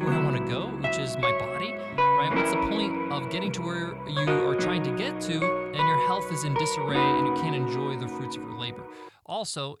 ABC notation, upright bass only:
X:1
M:4/4
L:1/8
Q:"Swing" 1/4=53
K:Bphr
V:1 name="Upright bass" clef=bass
^C,,2- (3C,, ^G,, ^C, F,,2 =C,,2 | B,,,4 F,,,3 z |]